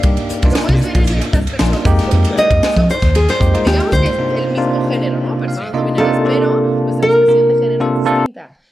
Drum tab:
RD |xx-xxx-xxx-xxx-x|xx-xxx-xxx-xxx-x|----------------|----------------|
HH |--p---p---p---p-|--p---p---p---p-|----------------|----------------|
SD |----o-------oo-o|----oo-o-o--oo--|----------------|----------------|
BD |o--o-o-o--o---o-|---o-o-o--o---o-|----------------|----------------|